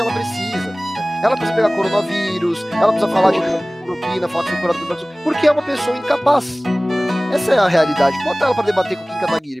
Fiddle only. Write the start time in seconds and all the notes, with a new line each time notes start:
Already playing: A5
0.09 G#5
0.33 F5
0.53 F#5
0.76 B5
0.95 G#5
1.41 F#5
1.64 D#5
1.84 E5
2.08 D#5
2.27 C#5
2.51 B4
2.72 A4
2.96 B4
3.15 C#5
3.40 B4
3.59 A4
3.84 A#4
4.03 B4
4.28 C#5
4.47 D#5
4.70 C#5
4.90 B4
5.14 A4
5.35 G#4
5.58 F#4
5.78 G#4
6.02 B4
6.89 D5
7.09 D#5
7.33 E5
7.53 F#5
7.76 G#5
7.96 B5
8.20 A5
8.40 G#5
8.65 F#5
8.85 E5
9.08 G#5
9.28 B5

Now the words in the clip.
ela precisa. Né? Ela precisa pegar coronavírus, ela precisa falar oh. de cloroquina, falar que foi curada pelo porque é uma pessoa incapaz. Né? Essa é a realidade. Bota ela para debater com o Kim Kataguiri,